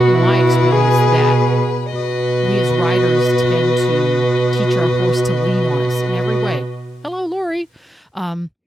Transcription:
Already playing: B2 F#4 B4
0.16 E4
0.72 G#4
1.95 B2 F#4 B4 D#5

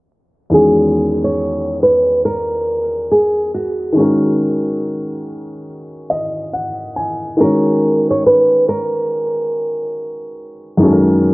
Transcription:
0.50 E2 D#3 G#3
0.54 C#4 F#4 G#4
1.24 C#5
1.83 B4
2.25 A#4
3.11 G#4
3.54 F#4
3.92 D#3 G#3 C#4
3.98 F#4 A#4
6.10 D#5
6.53 F#5
6.96 G#5
7.37 D#3 G#3 C#4 A#4
7.42 F#4 C#5
8.11 C#5
8.26 B4
8.68 A#4
10.77 F#2 D#3 G#3
10.82 C#4 F#4 A4
10.92 A#4

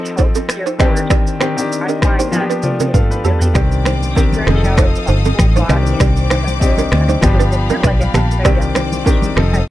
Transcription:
Already playing: F3 C4 D#4 A4
0.06 shaker
0.18 D#4 C5, kick, shaker
0.35 C4 A4, shaker
0.49 finger snap, cross-stick, shaker
0.66 D#4 C5, shaker
0.78 D3 C4 D4 G4 D#5, finger snap, kick, cross-stick, shaker
0.85 D#3
0.97 shaker
1.10 G4 D5, finger snap, kick, cross-stick, shaker
1.27 shaker
1.40 D#3 C4 D4 D#4 G4 C5, finger snap, cross-stick, shaker
1.57 D#3 C4 D4 G4, shaker
1.72 shaker
1.88 D4 G4 A#4 D#5, shaker
2.02 D#4 C5, finger snap, kick, cross-stick, shaker
2.19 A#3 D#4 G4 C5, shaker
2.31 F3 B3 D4 F4, high tom, shaker
2.41 G4
2.50 D4 B4, shaker
2.63 A3 F4 D5, mid tom, shaker
2.80 C4 A#4, mid tom, shaker
2.94 D4 A4 B4 F5, kick, mid tom, shaker
3.11 D4 B4, shaker
3.25 B3 G4 A4 A5, floor tom, shaker
3.41 B3 G4, floor tom, shaker
3.54 C2 D#3 C4 D4 G4 C5 D5 D6, finger snap, kick, cross-stick, shaker
3.72 shaker
3.85 D#4 C5, finger snap, cross-stick, high conga, shaker
4.03 high conga, shaker
4.15 D#3 C4 D4 G4 A#4, kick, shaker
4.33 high conga, shaker
4.46 F1 F3 C4 D#4 G#4 A4 F5 D#6, finger snap, cross-stick, low conga
4.55 A4
4.64 high conga, shaker
4.77 D#4 C5, finger snap, kick, cross-stick, shaker
4.95 shaker
5.07 G1 D#4 C5, shaker
5.25 C4 A4, high conga, shaker
5.39 A1, finger snap, kick, cross-stick, shaker
5.56 D#4 C5, high conga, shaker
5.68 C2 D#3 C4 D4 G4 C5 D5 D#5 D6, finger snap, cross-stick, high conga, low conga, shaker
5.87 shaker
6.00 C2 G4 D5, finger snap, kick, cross-stick, shaker
6.17 shaker
6.30 D#4 C5, finger snap, cross-stick, high conga, shaker
6.48 high conga, shaker
6.60 C4 D4 D#4 G4, kick, shaker
6.77 D4 A#4, high conga, shaker
6.92 D2, finger snap, cross-stick, low conga
7.09 D#4 C5, high conga, shaker
7.21 G1 F3 B3 D4 G4 F5 B5, finger snap, kick, cross-stick, shaker
7.39 D4 B4, shaker
7.52 shaker
7.70 C4 A#4, high conga, shaker
7.83 B1 D4 B4 D5, finger snap, kick, cross-stick, shaker
8.01 F5, high conga, shaker
8.14 A#1 B3 G4 A5, finger snap, cross-stick, high conga, low conga, shaker
8.31 shaker
8.44 C2 D#3 C4 D4 G4 C5 D5 D6, finger snap, kick, cross-stick, shaker
8.62 shaker
8.75 D#4 C5, finger snap, cross-stick, high conga, shaker
8.93 high conga, shaker
9.05 D#3 C4 D4 G4 A#4, kick, shaker
9.22 high conga, shaker
9.35 F1 F3 C4 D#4 A4 F5 D#6, finger snap, cross-stick, low conga
9.54 high conga, shaker

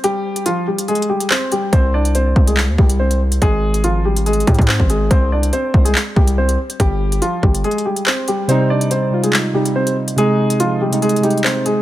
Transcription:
0.04 G3 G4, closed hi-hat
0.36 closed hi-hat
0.46 F3 F4, closed hi-hat
0.67 G3 G4
0.78 closed hi-hat
0.88 G#3 G#4, closed hi-hat
0.95 closed hi-hat
1.02 closed hi-hat
1.09 G3 G4
1.20 closed hi-hat
1.30 C4 C5, clap
1.52 G3 G4, closed hi-hat
1.73 C2 C4 C5, kick, closed hi-hat
1.94 D4 D5
2.05 closed hi-hat
2.15 C4 C5, closed hi-hat
2.36 C2, kick
2.47 G#3 G#4, closed hi-hat
2.57 clap
2.68 D#2
2.78 C2 G3 G4, kick
2.89 closed hi-hat
3.00 C4 C5
3.11 closed hi-hat
3.32 closed hi-hat
3.42 G#1 G#3 G#4, kick, closed hi-hat
3.74 closed hi-hat
3.84 F3 F4, closed hi-hat
4.05 G3 G4
4.16 closed hi-hat
4.26 G#3 G#4, closed hi-hat
4.33 closed hi-hat
4.40 closed hi-hat
4.47 G#2 G3 G4, kick, closed hi-hat
4.54 closed hi-hat
4.59 G#2, kick, closed hi-hat
4.68 C4 C5, clap
4.80 G#1, kick
4.90 G#3 G#4, closed hi-hat
5.11 C2 C4 C5, kick, closed hi-hat
5.32 D4 D5
5.43 closed hi-hat
5.53 C4 C5, closed hi-hat
5.74 C2, kick
5.85 G#3 G#4, closed hi-hat
5.95 clap
6.16 C2 G3 G4, kick
6.27 closed hi-hat
6.38 C4 C5
6.49 closed hi-hat
6.70 closed hi-hat
6.80 G1 G3 G4, kick, closed hi-hat
7.12 closed hi-hat
7.22 F3 F4, closed hi-hat
7.43 G1 G3 G4, kick
7.55 closed hi-hat
7.64 G#3 G#4, closed hi-hat
7.71 closed hi-hat
7.78 closed hi-hat
7.86 G3 G4
7.96 closed hi-hat
8.06 C4 C5, clap
8.28 G3 G4, closed hi-hat
8.48 C3 G3 C4 D#4 C5, closed hi-hat
8.70 D4 D5
8.81 closed hi-hat
8.91 C4 C5, closed hi-hat
9.10 C3 G3 F4
9.23 G#3 G#4, closed hi-hat
9.33 clap
9.53 C3 G3 D#4 G4
9.65 closed hi-hat
9.76 C4 C5
9.87 closed hi-hat
10.08 closed hi-hat
10.16 C3 G#3 D#4 G#4, closed hi-hat
10.50 closed hi-hat
10.60 F3 F4, closed hi-hat
10.81 G3 G4
10.90 C3 G#3 D#4, closed hi-hat
11.02 G#3 G#4, closed hi-hat
11.09 closed hi-hat
11.16 closed hi-hat
11.21 C3 G3 G#3 D#4 G4, closed hi-hat
11.30 closed hi-hat
11.38 closed hi-hat
11.44 C4 C5, clap
11.66 G#3 G#4, closed hi-hat

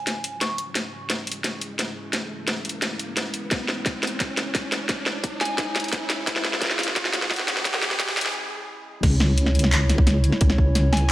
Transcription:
Already playing: G#3 C#4 E4 C#5 G#5, riser
0.07 snare, closed hi-hat
0.24 closed hi-hat
0.41 C#6, snare, closed hi-hat
0.50 C#6
0.58 closed hi-hat
0.75 G#4, snare, closed hi-hat
1.10 snare, closed hi-hat
1.27 closed hi-hat
1.32 closed hi-hat
1.44 snare, closed hi-hat
1.61 closed hi-hat
1.79 snare, closed hi-hat
2.13 snare, closed hi-hat
2.48 snare, closed hi-hat
2.65 closed hi-hat
2.69 closed hi-hat
2.82 snare, closed hi-hat
2.99 closed hi-hat
3.17 snare, closed hi-hat
3.34 closed hi-hat
3.51 C#5, kick, snare, closed hi-hat
3.68 snare
3.86 kick, snare, closed hi-hat
4.03 snare, closed hi-hat
4.07 closed hi-hat
4.20 kick, snare, closed hi-hat
4.37 snare, closed hi-hat
4.55 kick, snare, closed hi-hat
4.72 snare, closed hi-hat
4.89 kick, snare, closed hi-hat
5.06 snare
5.24 kick, closed hi-hat
5.41 G#5, snare, closed hi-hat
5.45 closed hi-hat
5.58 kick, snare, closed hi-hat
5.76 snare, closed hi-hat
5.80 closed hi-hat
5.84 closed hi-hat
5.88 closed hi-hat
5.93 kick, snare, closed hi-hat
6.10 snare, closed hi-hat
6.27 G#4, kick, snare, closed hi-hat
6.36 snare
6.45 snare
6.53 snare
6.61 kick, snare, closed hi-hat
6.64 snare
6.67 snare
6.70 snare
6.72 snare
6.74 snare
6.76 snare
6.79 snare, closed hi-hat
6.83 closed hi-hat
6.88 snare
6.96 kick, snare, closed hi-hat
7.05 snare
7.13 snare, closed hi-hat
7.22 snare
7.31 kick, snare, closed hi-hat
7.34 closed hi-hat
7.36 snare, closed hi-hat
7.48 snare, closed hi-hat
7.57 snare
7.65 kick, snare, closed hi-hat
7.74 snare
7.82 snare, closed hi-hat
7.91 snare
8.00 kick, snare, closed hi-hat
8.09 snare
8.17 snare, closed hi-hat
8.21 closed hi-hat
8.26 snare
9.03 C#2 G#3 C#4 E4 C#5, kick, snare, closed hi-hat, crash
9.20 snare
9.38 closed hi-hat
9.46 snare
9.55 closed hi-hat
9.59 closed hi-hat
9.64 snare
9.72 clap, closed hi-hat
9.89 snare, closed hi-hat
9.98 kick
10.07 snare, closed hi-hat
10.24 closed hi-hat
10.32 snare
10.41 C#2, kick, closed hi-hat
10.50 snare
10.58 kick
10.75 snare, closed hi-hat
10.92 G#5, snare, closed hi-hat
10.97 closed hi-hat

